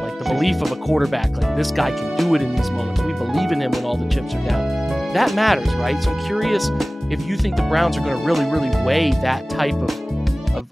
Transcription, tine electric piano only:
Already playing: G#3 C#4 E4 B4
0.26 G#3 C#4 E4 A4
0.35 B4
1.41 A3 C#4 E4 D5
1.48 D4
3.34 A3 D4 E4 G#4
4.48 G#3 C#4 E4 B4
6.41 G#3 C#4 E4 B4
7.56 A3 D4 E4 C#5
9.49 A3 D4 E4 C#5

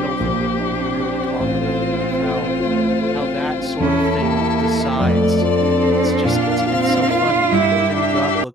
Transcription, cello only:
Already playing: C4
0.19 A#3
0.59 D4
1.40 C4
2.62 A3
3.80 C#4
4.21 A#3
5.01 A3
5.42 C4
6.26 D4
6.69 C4
7.10 F4
7.54 E4
7.94 D4

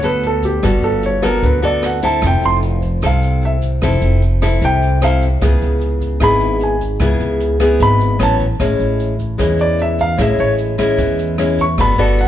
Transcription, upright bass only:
Already playing: D2
0.63 G1
0.83 G1
1.43 D2
2.22 F1
2.42 F1
3.03 C2
3.82 F1
4.02 F1
4.62 C2
5.42 C#2
5.61 C#2
6.21 G#1
7.00 C#2
7.20 C#2
7.80 G#1
8.19 A1
8.59 A1
8.79 A1
9.39 E2
10.19 A1
10.39 A1
10.99 E2
11.78 G1
11.98 G1

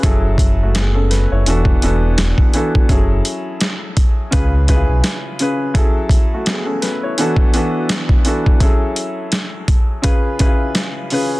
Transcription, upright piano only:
0.03 F#3 C#4 E4 G#4 A4
0.62 A3 F#4
0.76 B3 G#4
0.94 C#4 A4
1.10 B4
1.32 E4 C#5
1.47 E3 B3 D4 F#4 A4
1.82 E3 B3 D4 F#4 A4
2.54 E3 B3 D4 F#4 A4
2.89 F#3 C#4 E4 G#4 A4
4.31 C#3 C#4 F4 G#4 B4
4.68 C#3 C#4 E4 G#4 B4
4.75 F4
5.40 C#3 C#4 F4 G#4 B4
5.74 F#3 C#4 E4 G#4 A4
6.34 A3 F#4
6.48 B3 G#4
6.65 C#4 A4
6.82 B4
7.03 E4 C#5
7.18 E3 B3 D4 F#4 A4
7.54 E3 B3 D4 F#4 A4
8.25 E3 B3 D4 F#4 A4
8.60 F#3 C#4 E4 G#4 A4
10.02 C#3 C#4 F4 G#4 B4
10.39 C#3 C#4 E4 G#4 B4
10.46 F4
11.11 C#3 C#4 F4 G#4 B4

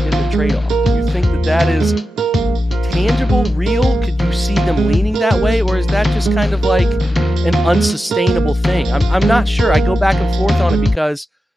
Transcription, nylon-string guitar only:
Already playing: F3
0.12 F4
0.33 G#3
0.70 A#4
0.86 A#3
1.23 F3
1.60 F4
1.80 G#3
2.18 A#4
2.34 A#3
2.71 F3
3.08 F4
3.29 G#3
3.66 A#4
3.82 A#3
4.20 F3
4.56 F4
4.77 G#3
5.14 A#4
5.30 A#3
5.68 F3
6.04 F4
6.26 G#3
6.63 A#4
6.78 A#3
7.16 F3
7.53 F4
7.74 G#3
8.11 A#4
8.27 A#3
8.64 F3
9.01 F4
9.22 G#3
9.59 A#4
9.75 A#3
10.12 F3
10.49 F4
10.70 G#3

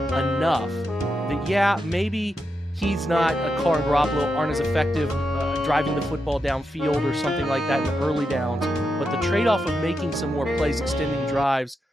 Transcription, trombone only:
0.09 C3
0.54 A#2
0.84 G#2
3.12 A#2
3.27 C3
3.58 C#3
4.04 C3
4.49 A#2
4.95 G#2
5.10 C#3
6.79 C#3
6.95 D#3
7.25 F3
7.41 D#3
7.86 C#3
8.16 C3
8.60 D#3
9.04 F#3
9.20 F3
9.66 D#3
9.97 C#3
10.43 A#2
10.79 C3
10.89 C#3
11.36 C#3

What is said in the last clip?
enough that yeah, maybe he's not a Carr and Garoppolo aren't as effective uh, driving the football downfield or something like that in the early downs, but the trade off of making some more plays, extending drives,